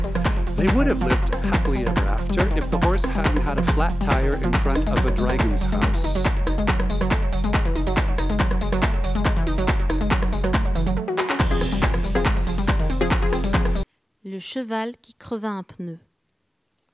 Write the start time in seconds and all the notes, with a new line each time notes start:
0.04 F1 G3, open hi-hat
0.15 F1 F3, cross-stick, closed hi-hat
0.25 G#3, kick, clap, closed hi-hat
0.37 F3, closed hi-hat
0.47 F1 F3, open hi-hat
0.58 F1 G3, closed hi-hat
0.68 G3, kick, clap, closed hi-hat
0.80 D#3, closed hi-hat
0.90 F1 C4, open hi-hat
1.01 F1 F3, closed hi-hat
1.11 F3, kick, clap, closed hi-hat
1.22 F3, closed hi-hat
1.33 F1 C4, cross-stick, open hi-hat
1.44 F1 G3, closed hi-hat
1.54 F3, kick, clap, closed hi-hat
1.65 F3, cross-stick, closed hi-hat
1.75 F1 G3, open hi-hat
1.87 F1 F3, cross-stick, closed hi-hat
1.97 G#3, kick, clap, closed hi-hat
2.08 F3, closed hi-hat
2.18 F1 F3, open hi-hat
2.29 F1 G3, closed hi-hat
2.40 G3, kick, clap, closed hi-hat
2.51 D#3, closed hi-hat
2.61 F1 C4, open hi-hat
2.72 F1 F3, closed hi-hat
2.83 F3, kick, clap, closed hi-hat
2.94 F3, closed hi-hat
3.04 F1 C4, cross-stick, open hi-hat
3.15 F1 G3, closed hi-hat
3.25 F3, kick, clap, closed hi-hat
3.36 F3, cross-stick, closed hi-hat
3.47 F1 G3, open hi-hat
3.58 F1 F3, cross-stick, closed hi-hat
3.68 G#3, kick, clap, closed hi-hat
3.79 F3, closed hi-hat
3.90 F1 F3, open hi-hat
4.01 F1 G3, closed hi-hat
4.11 G3, kick, clap, closed hi-hat
4.22 D#3, closed hi-hat
4.32 F1 C4, open hi-hat
4.44 F1 F3, closed hi-hat
4.54 F#3, kick, clap, closed hi-hat, tambourine
4.65 F#3, closed hi-hat
4.75 F#1 D#4, cross-stick, open hi-hat, tambourine
4.87 F#1 G#3, closed hi-hat, tambourine
4.97 F#3, kick, clap, closed hi-hat
5.08 F#3, cross-stick, closed hi-hat
5.18 F#1 G#3, open hi-hat, tambourine
5.29 F#1 F#3, cross-stick, closed hi-hat, tambourine
5.40 A3, kick, clap, closed hi-hat, tambourine
5.51 F#3, closed hi-hat
5.61 F#1 F#3, open hi-hat, tambourine
5.72 F#1 G#3, closed hi-hat, tambourine
5.82 G#3, kick, clap, closed hi-hat
5.94 E3, closed hi-hat
6.04 F#1 D#4, open hi-hat, tambourine
6.15 F#1 F#3, closed hi-hat, tambourine
6.25 F#3, kick, clap, closed hi-hat, tambourine
6.37 F#3, closed hi-hat
6.47 F#1 D#4, cross-stick, open hi-hat, tambourine
6.58 F#1 G#3, closed hi-hat, tambourine
6.68 F#3, kick, clap, closed hi-hat, tambourine
6.79 F#3, cross-stick, closed hi-hat
6.90 F#1 G#3, open hi-hat, tambourine
7.01 F#1 F#3, cross-stick, closed hi-hat, tambourine
7.11 A3, kick, clap, closed hi-hat, tambourine
7.22 F#3, closed hi-hat
7.33 F#1 F#3, open hi-hat, tambourine
7.44 F#1 G#3, closed hi-hat, tambourine
7.54 G#3, kick, clap, closed hi-hat
7.65 E3, closed hi-hat
7.75 F#1 D#4, open hi-hat, tambourine
7.87 F#1 F#3, closed hi-hat, tambourine
7.97 kick, clap, closed hi-hat
8.08 F#3, closed hi-hat
8.18 F#1 D#4, cross-stick, open hi-hat, tambourine
8.29 F#1 G#3, closed hi-hat, tambourine
8.40 F#3, kick, clap, closed hi-hat
8.51 F#3, cross-stick, closed hi-hat
8.61 F#1 G#3, open hi-hat, tambourine
8.72 F#1 F#3, cross-stick, closed hi-hat, tambourine
8.83 A3, kick, clap, closed hi-hat, tambourine
8.94 F#3, closed hi-hat
9.04 F#1 F#3, open hi-hat, tambourine
9.15 F#1 G#3, closed hi-hat, tambourine
9.25 G#3, kick, clap, closed hi-hat
9.37 E3, closed hi-hat
9.47 F#1 D#4, open hi-hat, tambourine
9.58 F#1 F#3, closed hi-hat, tambourine
9.68 F#3, kick, clap, closed hi-hat
9.79 F#3, closed hi-hat
9.90 F#1 D#4, cross-stick, open hi-hat, tambourine
10.01 F#1 G#3, closed hi-hat, tambourine
10.11 F#3, kick, clap, closed hi-hat, tambourine
10.22 F#3, cross-stick, closed hi-hat
10.32 F#1 G#3, open hi-hat, tambourine
10.44 F#1 F#3, cross-stick, closed hi-hat, tambourine
10.54 A3, kick, clap, closed hi-hat, tambourine
10.65 F#3, closed hi-hat
10.75 F#1 E3, open hi-hat, tambourine
10.87 F#1 F#3, closed hi-hat, tambourine
10.97 A3
11.08 F#4
11.18 F#4, clap
11.30 C#4, clap
11.40 F3, kick, clap, closed hi-hat, ride, tambourine, crash, impact
11.51 F3 C4 G#4, closed hi-hat
11.61 F1 C4, cross-stick, open hi-hat, tambourine
11.72 F1 G3, closed hi-hat, tambourine
11.82 F3 C4 G#4, kick, clap, closed hi-hat, ride, tambourine
11.94 F3, cross-stick, closed hi-hat
12.04 F1 G3, open hi-hat, tambourine
12.15 F1 F3 C4 G#4, cross-stick, closed hi-hat, tambourine
12.25 G#3, kick, clap, closed hi-hat, ride
12.37 F3, closed hi-hat
12.47 F1 F3, open hi-hat, tambourine
12.58 F1 G3, closed hi-hat, tambourine
12.68 G3, kick, clap, closed hi-hat, ride, tambourine
12.79 D#3, closed hi-hat
12.90 F1 C4, open hi-hat, tambourine
13.01 F1 F3 C4 G#4, closed hi-hat, tambourine
13.11 F3, kick, clap, closed hi-hat, ride
13.22 F3 C4 G#4, closed hi-hat
13.32 F1 C4, cross-stick, open hi-hat, tambourine
13.44 F1 G3, closed hi-hat, tambourine
13.54 F3 C4 G#4, kick, clap, closed hi-hat, ride, tambourine
13.65 F3, cross-stick, closed hi-hat
13.75 F1 G3, open hi-hat, tambourine